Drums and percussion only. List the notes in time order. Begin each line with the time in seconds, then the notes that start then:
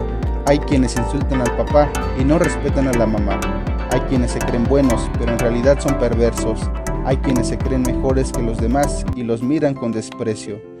0.23 kick
0.47 closed hi-hat
0.72 kick
0.96 closed hi-hat
1.21 kick
1.46 closed hi-hat
1.70 kick
1.95 closed hi-hat
2.19 kick
2.44 closed hi-hat
2.69 kick
2.93 closed hi-hat
3.18 kick
3.42 closed hi-hat
3.67 kick
3.92 closed hi-hat
4.16 kick
4.41 closed hi-hat
4.65 kick
4.90 closed hi-hat
5.14 kick
5.39 closed hi-hat
5.64 kick
5.88 closed hi-hat
6.13 kick
6.37 closed hi-hat
6.62 kick
6.87 closed hi-hat
7.11 kick
7.36 closed hi-hat
7.60 kick
7.85 closed hi-hat
8.10 kick
8.34 closed hi-hat
8.59 kick
8.83 closed hi-hat
9.08 kick